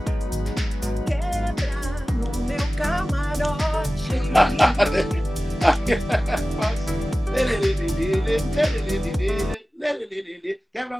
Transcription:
Already playing: analog synth pad G#3 F#4 B4
0.06 tine electric piano F#3 G#3 B3 D#4, synth arpeggio sound G#3, kick, closed hi-hat, cabasa
0.20 open hi-hat, cabasa
0.32 sub bass G#1, synth arpeggio sound D#3, open hi-hat, cabasa
0.46 clap, closed hi-hat, cabasa
0.57 synth arpeggio sound G#3, kick, clap, closed hi-hat, cabasa
0.71 closed hi-hat, cabasa
0.82 sub bass G#1, tine electric piano F#3 G#3 B3 D#4, synth arpeggio sound G#3, open hi-hat, cabasa
0.96 closed hi-hat, cabasa
1.07 synth arpeggio sound D#3, kick, closed hi-hat, cabasa
1.22 closed hi-hat, cabasa
1.32 sub bass G#1, synth arpeggio sound D#4, open hi-hat, cabasa
1.47 closed hi-hat, cabasa
1.58 synth arpeggio sound D#3, kick, clap, closed hi-hat, cabasa
1.72 closed hi-hat, cabasa
1.82 sub bass E1, analog synth pad G3 E4 D5, synth arpeggio sound D4, open hi-hat, cabasa
1.97 closed hi-hat, cabasa
2.08 tine electric piano D3 E3 G3 B3, synth arpeggio sound G3, kick, closed hi-hat, ride, cabasa
2.22 closed hi-hat, cabasa
2.33 sub bass E1, synth arpeggio sound D3, open hi-hat, ride, cabasa
2.48 closed hi-hat, cabasa
2.59 synth arpeggio sound D4, kick, clap, closed hi-hat, ride, cabasa
2.73 closed hi-hat, cabasa
2.84 sub bass E1, tine electric piano D3 E3 G3 B3, synth arpeggio sound G3, alto saxophone E4, open hi-hat, ride, muted conga, cabasa
2.97 closed hi-hat, muted conga, cabasa
3.09 synth arpeggio sound D3, kick, closed hi-hat, ride, cabasa
3.23 closed hi-hat, muted conga, cabasa
3.34 sub bass E1, synth arpeggio sound D4, open hi-hat, ride, cabasa
3.48 closed hi-hat, cabasa
3.60 synth arpeggio sound G3, kick, clap, closed hi-hat, ride, cabasa
3.73 alto saxophone A4, closed hi-hat, cabasa
3.84 sub bass E1, synth arpeggio sound D3, open hi-hat, ride, low conga, cabasa
3.99 closed hi-hat, high conga, cabasa
4.10 tine electric piano D3 E3 G3 B3, synth arpeggio sound D4, kick, closed hi-hat, ride, cabasa
4.24 open hi-hat, high conga, cabasa
4.35 sub bass E1, synth arpeggio sound G3, open hi-hat, ride, cabasa
4.49 clap, closed hi-hat, cabasa
4.60 synth arpeggio sound D3, kick, clap, closed hi-hat, ride, cabasa
4.75 closed hi-hat, cabasa
4.85 sub bass E1, tine electric piano D3 E3 G3 B3, synth arpeggio sound D4, alto saxophone A4, open hi-hat, ride, cabasa
4.99 closed hi-hat, muted conga, cabasa
5.11 synth arpeggio sound G3, kick, closed hi-hat, ride, cabasa
5.25 closed hi-hat, high conga, cabasa
5.36 sub bass E1, synth arpeggio sound D3, open hi-hat, ride, muted conga, cabasa
5.50 closed hi-hat, cabasa
5.61 synth arpeggio sound D4, kick, clap, closed hi-hat, ride, cabasa
5.75 closed hi-hat, cabasa
5.86 sub bass E1, synth arpeggio sound G3, open hi-hat, ride, low conga, cabasa
6.00 closed hi-hat, high conga, cabasa
6.11 tine electric piano D3 E3 G3 B3, synth arpeggio sound D3, kick, closed hi-hat, ride, cabasa
6.26 closed hi-hat, cabasa
6.37 sub bass E1, synth arpeggio sound D4, open hi-hat, ride, cabasa
6.51 closed hi-hat, cabasa
6.62 synth arpeggio sound G3, kick, clap, closed hi-hat, ride, cabasa
6.76 closed hi-hat, cabasa
6.87 sub bass E1, tine electric piano D3 E3 G3 B3, synth arpeggio sound D3, alto saxophone E4, open hi-hat, ride, muted conga, cabasa
7.01 closed hi-hat, muted conga, cabasa
7.13 synth arpeggio sound D4, kick, closed hi-hat, ride, cabasa
7.26 alto saxophone G4, closed hi-hat, muted conga, cabasa
7.37 sub bass E1, synth arpeggio sound G3, open hi-hat, ride, cabasa
7.52 closed hi-hat, cabasa
7.63 synth arpeggio sound D3, kick, clap, closed hi-hat, ride, cabasa
7.76 closed hi-hat, cabasa
7.88 sub bass E1, synth arpeggio sound D4, open hi-hat, ride, low conga, cabasa
8.02 closed hi-hat, high conga, cabasa
8.13 tine electric piano D3 E3 G3 B3, synth arpeggio sound G3, kick, closed hi-hat, ride, cabasa
8.27 alto saxophone D4, open hi-hat, high conga, cabasa
8.38 sub bass E1, synth arpeggio sound D3, open hi-hat, ride, cabasa
8.53 clap, closed hi-hat, cabasa
8.63 synth arpeggio sound D4, kick, clap, closed hi-hat, ride, cabasa
8.78 closed hi-hat, cabasa
8.89 sub bass E1, tine electric piano D3 E3 G3 B3, synth arpeggio sound G3, open hi-hat, ride, muted conga, cabasa
9.03 closed hi-hat, muted conga, cabasa
9.14 synth arpeggio sound D3, kick, closed hi-hat, ride, cabasa
9.28 alto saxophone A3, closed hi-hat, high conga, cabasa
9.39 sub bass E1, tine electric piano D3 E3 G3 B3, synth arpeggio sound D4, open hi-hat, ride, muted conga, cabasa

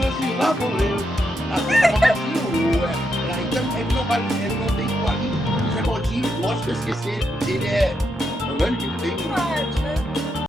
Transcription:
Already playing: clean electric guitar C4 G4
0.01 overdriven electric guitar F2 C3 D#3 A3 D#4, fingered electric bass F2, clean electric guitar F3 C5, kick, closed hi-hat
0.22 fingered electric bass F3, clean electric guitar D#4 G4, snare, closed hi-hat
0.41 clean electric guitar C4, snare, closed hi-hat
0.60 fingered electric bass A2, clean electric guitar A4, closed hi-hat
0.65 clean electric guitar D#4
0.79 clean electric guitar G4 D5, kick, closed hi-hat
0.98 fingered electric bass F2, overdriven electric guitar F2 C3 D#3 A3 D#4, clean electric guitar C5, closed hi-hat
1.03 clean electric guitar G4
1.18 overdriven electric guitar F2 C3 D#3 A3 D#4, fingered electric bass F2, clean electric guitar G4 D5, kick, closed hi-hat
1.37 fingered electric bass D#2, clean electric guitar D#4, closed hi-hat
1.56 fingered electric bass D2, clean electric guitar F3 C5, snare, closed hi-hat
1.76 clean electric guitar D#4, snare, closed hi-hat
1.95 fingered electric bass C2, overdriven electric guitar C3 G3 C4 D#4, clean electric guitar C3 G3 A#3 C5, kick, closed hi-hat
2.00 clean electric guitar D#4 A#4
2.14 fingered electric bass C3, clean electric guitar A#3 G4, closed hi-hat
2.35 clean electric guitar G3, snare, closed hi-hat
2.53 fingered electric bass F2, clean electric guitar A#3 A#4, snare, closed hi-hat
2.73 clean electric guitar D#4 D#5, kick, closed hi-hat
2.91 fingered electric bass C2, overdriven electric guitar C3 G3 C4 D#4, clean electric guitar A#4, snare, closed hi-hat
2.97 clean electric guitar A#4
3.11 fingered electric bass C2, overdriven electric guitar C3 G3 C4, clean electric guitar D#4 C5, closed hi-hat
3.15 overdriven electric guitar D#4
3.31 fingered electric bass A#1, clean electric guitar A#3, closed hi-hat
3.50 fingered electric bass A1, clean electric guitar A#2 A#4, snare, closed hi-hat
3.71 clean electric guitar A2, closed hi-hat
3.90 fingered electric bass G1, overdriven electric guitar G2 D3 G3 A#3 D4, clean electric guitar G2 A#4, kick, closed hi-hat
4.09 fingered electric bass G2, clean electric guitar A#3 G4, closed hi-hat
4.29 clean electric guitar G3, snare, closed hi-hat
4.49 fingered electric bass C2, clean electric guitar A#3 A4, closed hi-hat
4.68 clean electric guitar F4 D5, kick, closed hi-hat
4.88 fingered electric bass G1, overdriven electric guitar G2 D3 G3 A#3 D4, clean electric guitar A#4 C5, closed hi-hat
5.06 fingered electric bass G1, overdriven electric guitar G2 D3 G3 A#3 D4, clean electric guitar F4 C5, kick
5.28 fingered electric bass F1, clean electric guitar A#3
5.33 mid tom
5.45 fingered electric bass D2, clean electric guitar G2 A#4, mid tom
5.59 floor tom
5.67 clean electric guitar A#3
5.72 floor tom
5.83 fingered electric bass A#1, clean electric guitar A#2 A4 C5, kick, closed hi-hat
6.04 clean electric guitar F3, kick, closed hi-hat
6.15 fingered electric bass A#1
6.23 clean electric guitar D4 A#4, snare, closed hi-hat
6.42 fingered electric bass A#1, clean electric guitar F3 A4, closed hi-hat
6.62 fingered electric bass D2, clean electric guitar D4 A#4, closed hi-hat
6.81 clean electric guitar D4, closed hi-hat
6.91 fingered electric bass A#2, clean electric guitar F4
7.02 clean electric guitar A4, closed hi-hat
7.21 fingered electric bass D2, clean electric guitar D4 C5, kick, closed hi-hat
7.41 fingered electric bass F#1, clean electric guitar A#2 G4, snare, closed hi-hat
7.51 clean electric guitar A4
7.60 clean electric guitar F3 A#4, closed hi-hat
7.80 fingered electric bass F1, clean electric guitar F3 A#4 C5, kick, closed hi-hat
8.00 clean electric guitar A#3, kick, closed hi-hat
8.10 fingered electric bass F1
8.20 clean electric guitar D#4 A#4, snare, closed hi-hat
8.40 fingered electric bass F1, clean electric guitar A#3 A4, closed hi-hat
8.60 fingered electric bass A#1, clean electric guitar D#4 A#4, kick, closed hi-hat
8.79 clean electric guitar G4 A#4, closed hi-hat
8.90 fingered electric bass F2, clean electric guitar A#4
8.99 clean electric guitar A#4, closed hi-hat
9.18 fingered electric bass A1, clean electric guitar D#4 C5, snare, closed hi-hat
9.37 fingered electric bass D2, clean electric guitar F3 G4, snare, closed hi-hat
9.48 clean electric guitar A#4
9.56 clean electric guitar A#3 A#4, closed hi-hat
9.75 fingered electric bass D#2, clean electric guitar D#3 G4 C5, kick, closed hi-hat
9.96 clean electric guitar G3, kick, closed hi-hat
10.06 fingered electric bass D#2
10.15 clean electric guitar D4 A#4, snare, closed hi-hat
10.34 fingered electric bass D#2, clean electric guitar G3 A4, closed hi-hat

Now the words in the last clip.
assim, lá vou eu. Ah, Zé Pagodinho, é, é, ainda é que não vale, é que não tem o Arlindo Cruz, o Zé Pagodinho, lógico que eu esqueci ele, porque ele é, é unânime, não tem. Mas, né?